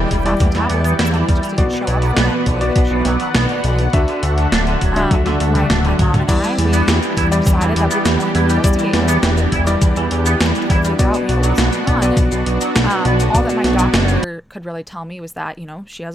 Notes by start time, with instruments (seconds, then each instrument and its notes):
Already playing: analog synth pad E3 E4 D5 G5, electric grand piano G3 E4 D5
0.11 analog synth bass E1, clean electric guitar G3, kick, closed hi-hat
0.26 clean electric guitar E3, electric grand piano G3 E4 D5, closed hi-hat
0.40 analog synth bass E2, clean electric guitar E3, kick, closed hi-hat
0.55 analog synth bass E2, clean electric guitar E3, snare, closed hi-hat
0.70 analog synth bass E2, clean electric guitar B3, closed hi-hat
0.84 clean electric guitar B3, closed hi-hat
0.99 analog synth bass E2, clean electric guitar E4, snare, closed hi-hat
1.14 clean electric guitar E3, closed hi-hat
1.28 analog synth bass E2, clean electric guitar G3, kick, closed hi-hat
1.43 clean electric guitar E3, closed hi-hat
1.58 analog synth bass B1, clean electric guitar B2, analog synth pad B3 B4 F#5, electric grand piano B3 F#4 D5, kick, closed hi-hat
1.73 clean electric guitar B2, closed hi-hat
1.87 analog synth bass B1, clean electric guitar F#3, closed hi-hat
2.02 clean electric guitar F#3, closed hi-hat
2.17 analog synth bass B1, clean electric guitar B3, snare, closed hi-hat
2.32 clean electric guitar B2
2.46 analog synth bass B1, clean electric guitar D3, kick, closed hi-hat
2.61 clean electric guitar B2, electric grand piano B3 F#4 D5, closed hi-hat
2.76 analog synth bass B1, clean electric guitar B2, kick, closed hi-hat
2.90 analog synth bass B1, clean electric guitar B2
3.05 analog synth bass B1, clean electric guitar F#3, snare, closed hi-hat
3.20 clean electric guitar F#3, closed hi-hat
3.35 analog synth bass B1, clean electric guitar B3, snare, closed hi-hat
3.49 clean electric guitar B2, closed hi-hat
3.64 analog synth bass B1, clean electric guitar D3, closed hi-hat
3.79 clean electric guitar B2, closed hi-hat
3.93 analog synth bass D2, analog synth pad D3 D4 E5, clean electric guitar D3, electric grand piano D4 F#4 E5, kick, closed hi-hat
4.08 clean electric guitar D3, closed hi-hat
4.23 analog synth bass D2, clean electric guitar A3, closed hi-hat
4.37 clean electric guitar A3, closed hi-hat
4.52 analog synth bass D1, clean electric guitar D4, snare, closed hi-hat
4.67 clean electric guitar D3, closed hi-hat
4.81 analog synth bass D1, clean electric guitar F#3, kick, closed hi-hat
4.96 clean electric guitar D3, electric grand piano D4 F#4 E5, closed hi-hat
5.11 analog synth bass D2, clean electric guitar D3, kick, closed hi-hat, high tom
5.26 analog synth bass D2, clean electric guitar D3, snare, closed hi-hat, high tom
5.40 analog synth bass D2, clean electric guitar A3, closed hi-hat
5.55 clean electric guitar A3, closed hi-hat, mid tom
5.70 analog synth bass D1, clean electric guitar D4, snare, closed hi-hat, mid tom
5.84 clean electric guitar D3, closed hi-hat
5.99 analog synth bass D2, clean electric guitar F#3, kick, closed hi-hat, mid tom
6.14 clean electric guitar D3, closed hi-hat, mid tom
6.28 analog synth bass E2, analog synth pad E3 B3 D4 G4, clean electric guitar E3, electric grand piano G3 E4 D5, kick, closed hi-hat, crash, shaker
6.43 clean electric guitar E3, closed hi-hat, shaker
6.58 analog synth bass E2, clean electric guitar E3, closed hi-hat
6.73 clean electric guitar B3, closed hi-hat, shaker
6.87 analog synth bass E2, clean electric guitar E3, snare, closed hi-hat, shaker
7.02 clean electric guitar E3, closed hi-hat, shaker
7.17 analog synth bass E2, clean electric guitar E4, kick, closed hi-hat
7.32 electric grand piano G3 E4 D5, clean electric guitar G3, closed hi-hat, shaker
7.46 analog synth bass E2, clean electric guitar E3, kick, closed hi-hat, shaker
7.61 analog synth bass E2, clean electric guitar E3, closed hi-hat, shaker
7.76 analog synth bass E2, clean electric guitar E3, closed hi-hat
7.90 clean electric guitar B3, closed hi-hat, shaker
8.05 analog synth bass E2, clean electric guitar E3, snare, closed hi-hat, shaker
8.20 clean electric guitar E3, closed hi-hat, shaker
8.35 analog synth bass E2, clean electric guitar E4, closed hi-hat
8.49 clean electric guitar G3, closed hi-hat, shaker
8.64 analog synth bass E2, clean electric guitar E3, electric grand piano G3 E4 D5, kick, closed hi-hat, shaker
8.79 clean electric guitar E3, closed hi-hat, shaker
8.93 analog synth bass E2, clean electric guitar E3, snare, closed hi-hat
9.08 clean electric guitar B3, closed hi-hat, shaker
9.23 analog synth bass E1, clean electric guitar E3, snare, closed hi-hat, shaker
9.37 clean electric guitar E3, closed hi-hat, shaker
9.52 analog synth bass E1, clean electric guitar E4, kick, closed hi-hat
9.67 clean electric guitar G3, electric grand piano G3 E4 D5, closed hi-hat, shaker
9.82 analog synth bass E2, clean electric guitar E3, kick, closed hi-hat, shaker
9.96 analog synth bass E2, clean electric guitar E3, closed hi-hat, shaker
10.11 analog synth bass E2, clean electric guitar E3, closed hi-hat
10.26 clean electric guitar B3, closed hi-hat, shaker
10.40 analog synth bass E2, clean electric guitar E3, snare, closed hi-hat, shaker
10.55 clean electric guitar E3, closed hi-hat, shaker
10.70 analog synth bass E2, clean electric guitar E4, kick, closed hi-hat
10.84 clean electric guitar G3, closed hi-hat, shaker
10.99 analog synth bass B1, clean electric guitar B2, electric grand piano B3 F#4 D5, analog synth pad F#4, kick, closed hi-hat, shaker
11.14 clean electric guitar B2, closed hi-hat, shaker
11.29 analog synth bass B1, clean electric guitar B2, closed hi-hat
11.43 clean electric guitar F#3, closed hi-hat, shaker
11.58 analog synth bass B1, clean electric guitar B2, snare, closed hi-hat, shaker
11.73 clean electric guitar B2, closed hi-hat, shaker
11.87 analog synth bass B1, clean electric guitar B3, kick, closed hi-hat
12.02 clean electric guitar D3, electric grand piano B3 F#4 D5, closed hi-hat, shaker
12.17 analog synth bass B1, clean electric guitar B2, kick, closed hi-hat, shaker
12.32 analog synth bass B1, clean electric guitar B2, closed hi-hat, shaker
12.46 analog synth bass B1, clean electric guitar B2, closed hi-hat
12.61 clean electric guitar F#3, closed hi-hat, shaker
12.76 analog synth bass B1, clean electric guitar B2, snare, closed hi-hat, shaker
12.90 clean electric guitar B2, closed hi-hat, shaker
13.05 analog synth bass B1, clean electric guitar B3, closed hi-hat
13.20 clean electric guitar D3, closed hi-hat, shaker
13.35 analog synth bass B1, clean electric guitar B2, electric grand piano B3 F#4 D5, kick, closed hi-hat, shaker
13.49 clean electric guitar B2, closed hi-hat, shaker
13.64 analog synth bass B1, clean electric guitar B2, snare, closed hi-hat
13.79 clean electric guitar F#3, closed hi-hat, shaker
13.94 analog synth bass F#1, clean electric guitar B2, snare, closed hi-hat, shaker
14.08 clean electric guitar B2, closed hi-hat, shaker